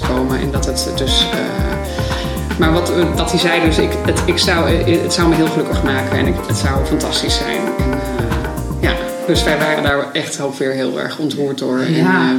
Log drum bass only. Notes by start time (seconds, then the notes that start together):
0.04 C2
0.29 A#1
0.43 C2
0.56 D2
0.95 A#1
1.59 C2
1.72 D2
1.98 C2
2.24 C2
2.37 D2
2.63 F2
3.02 D#2
3.66 F2
3.79 D#2
4.05 D#2
4.18 F2
4.43 D#2
4.57 F2
4.69 G2
5.09 D#2
5.72 F2
5.86 G2
6.12 F2
6.25 F2
6.50 G2
6.64 D2
6.76 C2
7.15 A#1
7.79 C2
7.93 A#1
8.19 A#1
8.32 C2
8.57 A#1
8.70 C2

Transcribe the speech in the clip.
komen. En dat het dus. maar wat, dat hij zei dus, ik, het, ik zou, het zou me heel gelukkig maken en ik, het zou fantastisch zijn. En ja, dus wij waren daar echt ook weer heel erg ontroerd door en Ja.